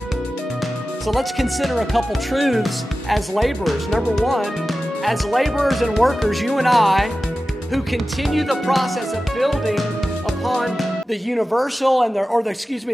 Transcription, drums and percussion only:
0.12 kick, closed hi-hat
0.25 closed hi-hat
0.38 closed hi-hat
0.50 closed hi-hat
0.63 snare, clap
0.76 closed hi-hat
0.88 open hi-hat
1.00 closed hi-hat
1.13 kick, closed hi-hat
1.26 closed hi-hat
1.39 kick, closed hi-hat
1.52 closed hi-hat
1.64 snare, clap
1.77 closed hi-hat
1.89 kick, closed hi-hat
2.03 closed hi-hat
2.15 kick, closed hi-hat
2.28 closed hi-hat
2.41 closed hi-hat
2.53 closed hi-hat
2.66 snare, clap
2.79 closed hi-hat
2.91 kick, open hi-hat
3.04 closed hi-hat
3.17 kick, closed hi-hat
3.29 closed hi-hat
3.42 kick, closed hi-hat
3.55 closed hi-hat
3.67 snare, clap
3.80 closed hi-hat
3.92 kick, closed hi-hat
4.05 closed hi-hat
4.18 kick, closed hi-hat
4.31 closed hi-hat
4.44 closed hi-hat
4.57 closed hi-hat
4.69 snare, clap
4.82 closed hi-hat
4.95 open hi-hat
5.07 closed hi-hat
5.20 kick, closed hi-hat
5.33 closed hi-hat
5.46 kick, closed hi-hat
5.58 closed hi-hat
5.71 snare, clap
5.84 closed hi-hat
5.96 kick, closed hi-hat
6.09 closed hi-hat
6.22 kick, closed hi-hat
6.35 closed hi-hat
6.48 closed hi-hat
6.60 closed hi-hat
6.73 snare, clap
6.86 closed hi-hat
6.98 kick, open hi-hat
7.11 closed hi-hat
7.24 kick, closed hi-hat
7.36 closed hi-hat
7.49 kick, closed hi-hat
7.62 closed hi-hat
7.74 high tom
7.87 mid tom
8.00 mid tom
8.12 floor tom
8.25 kick, closed hi-hat
8.38 closed hi-hat
8.51 closed hi-hat
8.64 closed hi-hat
8.76 snare, clap
8.89 closed hi-hat
9.02 closed hi-hat
9.14 closed hi-hat
9.27 kick, closed hi-hat
9.40 closed hi-hat
9.52 kick, closed hi-hat
9.65 closed hi-hat
9.78 snare, clap
9.91 closed hi-hat
10.03 kick, open hi-hat
10.16 closed hi-hat
10.29 kick, closed hi-hat
10.54 closed hi-hat
10.67 closed hi-hat
10.79 snare, clap

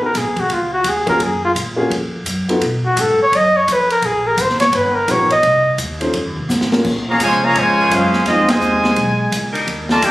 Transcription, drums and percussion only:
0.14 kick, snare, hi-hat pedal, ride
0.36 kick, ride
0.49 kick, ride
0.84 kick, hi-hat pedal, ride
1.07 kick, ride
1.20 kick, ride
1.55 kick, hi-hat pedal, ride
1.91 kick, ride
2.26 kick, hi-hat pedal, ride
2.49 ride
2.61 kick, ride
2.97 kick, hi-hat pedal, ride
3.32 kick, ride
3.68 kick, hi-hat pedal, ride
3.90 ride
4.02 kick, ride
4.38 kick, hi-hat pedal, ride
4.49 snare
4.60 snare, ride
4.73 kick, ride
5.08 kick, hi-hat pedal, ride
5.30 ride
5.43 kick, ride
5.78 kick, hi-hat pedal, ride
6.01 ride
6.13 kick, ride
6.50 snare, hi-hat pedal
6.61 snare
6.72 snare
6.85 kick, crash
7.20 kick, hi-hat pedal, ride
7.55 kick, ride
7.91 kick, hi-hat pedal, ride
8.13 snare
8.26 kick, snare, ride
8.48 snare, ride
8.61 hi-hat pedal
8.84 snare
8.96 kick, ride
9.32 kick, hi-hat pedal, ride
9.55 ride
9.67 kick, ride
9.89 snare
10.02 kick, hi-hat pedal, ride

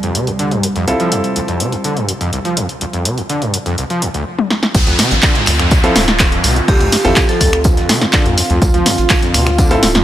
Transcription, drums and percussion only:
0.03 closed hi-hat
0.15 closed hi-hat
0.27 closed hi-hat
0.39 closed hi-hat
0.51 closed hi-hat
0.63 closed hi-hat
0.76 closed hi-hat
0.88 closed hi-hat
1.00 closed hi-hat
1.12 closed hi-hat
1.24 closed hi-hat
1.36 closed hi-hat
1.48 closed hi-hat
1.60 closed hi-hat
1.72 closed hi-hat
1.84 closed hi-hat
1.97 closed hi-hat
2.08 closed hi-hat
2.21 closed hi-hat
2.33 closed hi-hat
2.45 closed hi-hat
2.57 closed hi-hat
2.69 closed hi-hat
2.81 closed hi-hat
2.93 closed hi-hat
3.05 closed hi-hat
3.18 closed hi-hat
3.29 closed hi-hat
3.42 closed hi-hat
3.54 closed hi-hat
3.66 closed hi-hat
3.78 closed hi-hat
3.90 closed hi-hat
4.02 closed hi-hat
4.14 closed hi-hat
4.39 high tom
4.50 snare
4.63 snare
4.74 kick, closed hi-hat, tambourine
4.87 closed hi-hat
4.99 snare, open hi-hat, tambourine
5.11 closed hi-hat
5.22 kick, snare, clap, closed hi-hat, tambourine
5.35 closed hi-hat
5.46 finger snap, snare, open hi-hat, tambourine
5.59 finger snap, snare, closed hi-hat
5.71 kick, closed hi-hat, tambourine
5.83 snare, closed hi-hat
5.95 snare, open hi-hat, tambourine
6.08 snare, closed hi-hat
6.19 kick, snare, clap, closed hi-hat, tambourine
6.32 closed hi-hat
6.44 open hi-hat, tambourine
6.56 closed hi-hat
6.68 kick, closed hi-hat, open hi-hat
6.80 closed hi-hat
6.92 snare, open hi-hat, tambourine
7.05 snare, closed hi-hat
7.16 kick, snare, clap, closed hi-hat, tambourine
7.29 snare, closed hi-hat
7.41 kick, open hi-hat, tambourine
7.53 finger snap, closed hi-hat
7.64 kick, closed hi-hat, tambourine
7.77 snare, closed hi-hat
7.89 snare, open hi-hat, tambourine
8.01 snare, closed hi-hat
8.13 kick, snare, clap, closed hi-hat, tambourine
8.26 closed hi-hat
8.38 open hi-hat, tambourine
8.50 closed hi-hat
8.62 kick, closed hi-hat, tambourine
8.74 closed hi-hat
8.86 snare, open hi-hat, tambourine
8.98 closed hi-hat
9.10 kick, snare, clap, closed hi-hat, tambourine
9.22 closed hi-hat
9.34 finger snap, snare, open hi-hat, tambourine
9.46 finger snap, snare, closed hi-hat
9.58 kick, closed hi-hat, tambourine
9.70 snare, closed hi-hat
9.83 snare, open hi-hat, tambourine
9.95 snare, closed hi-hat

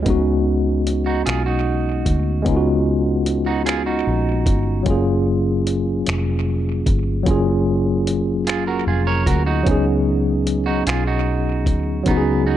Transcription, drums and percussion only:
0.06 kick, closed hi-hat
0.87 closed hi-hat
1.27 finger snap, closed hi-hat
2.06 kick, closed hi-hat
2.46 kick, closed hi-hat
3.26 closed hi-hat
3.66 finger snap, closed hi-hat
4.46 kick, closed hi-hat
4.86 kick, closed hi-hat
5.67 closed hi-hat
6.07 finger snap, closed hi-hat
6.86 kick, closed hi-hat
7.26 kick, closed hi-hat
8.07 closed hi-hat
8.47 finger snap, closed hi-hat
9.26 kick, closed hi-hat
9.66 kick, closed hi-hat
10.47 closed hi-hat
10.87 finger snap, closed hi-hat
11.66 kick, closed hi-hat
12.06 kick, closed hi-hat

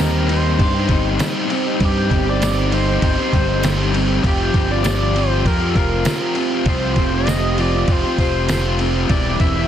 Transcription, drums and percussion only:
0.29 crash
0.59 kick, crash
0.89 kick, crash
1.19 snare, tambourine, crash
1.50 crash
1.80 kick, crash
2.11 kick, crash
2.42 snare, tambourine, crash
2.72 crash
3.02 kick, crash
3.33 kick, crash
3.63 snare, tambourine, crash
3.94 crash
4.24 kick, crash
4.54 kick, crash
4.84 snare, tambourine, crash
5.16 crash
5.45 kick, crash
5.75 kick, crash
6.05 snare, tambourine, crash
6.35 crash
6.66 kick, crash
6.96 kick, crash
7.27 snare, tambourine, crash
7.58 crash
7.88 kick, crash
8.18 kick, crash
8.48 snare, tambourine, crash
8.79 crash
9.09 kick, crash
9.40 kick, crash

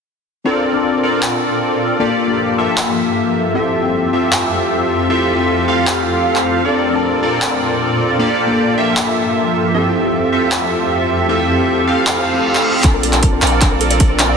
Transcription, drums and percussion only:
1.23 clap
2.77 clap
4.32 clap
5.87 clap
6.36 clap
7.42 clap
8.97 clap
10.52 clap
12.07 clap
12.55 clap
12.84 kick, clap, closed hi-hat
13.03 closed hi-hat
13.13 clap, closed hi-hat
13.23 kick, closed hi-hat
13.42 clap, closed hi-hat
13.47 closed hi-hat
13.61 kick, clap, closed hi-hat
13.81 closed hi-hat
13.91 closed hi-hat
14.00 kick, closed hi-hat
14.19 clap, closed hi-hat

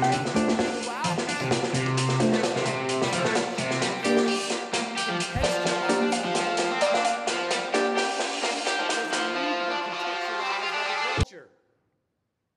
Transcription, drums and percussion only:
0.03 snare
0.12 kick, closed hi-hat
0.25 snare
0.36 closed hi-hat
0.48 snare
0.59 snare, open hi-hat
0.83 closed hi-hat
1.04 closed hi-hat
1.18 snare
1.29 closed hi-hat
1.40 kick
1.51 snare, closed hi-hat
1.63 snare
1.74 closed hi-hat
1.86 kick
1.97 kick, closed hi-hat
2.09 snare
2.20 snare, closed hi-hat
2.32 snare
2.43 snare, closed hi-hat
2.56 snare
2.66 kick, closed hi-hat
2.89 closed hi-hat
3.02 snare
3.13 kick, closed hi-hat
3.25 snare
3.35 snare, closed hi-hat
3.58 closed hi-hat
3.71 snare
3.82 snare, closed hi-hat
4.05 closed hi-hat
4.17 snare
4.28 open hi-hat
4.50 snare, closed hi-hat
4.73 snare, closed hi-hat
4.98 closed hi-hat
5.20 closed hi-hat
5.44 snare, closed hi-hat
5.65 snare, closed hi-hat
5.89 closed hi-hat
6.12 closed hi-hat
6.35 snare, closed hi-hat
6.57 snare, closed hi-hat
6.81 closed hi-hat
6.94 snare
7.05 closed hi-hat
7.27 snare, closed hi-hat
7.51 snare, closed hi-hat
7.74 snare, closed hi-hat
7.97 snare, open hi-hat
8.19 snare, open hi-hat
8.33 open hi-hat
8.43 snare, open hi-hat
8.67 snare, closed hi-hat
8.89 snare, closed hi-hat
9.13 snare, closed hi-hat

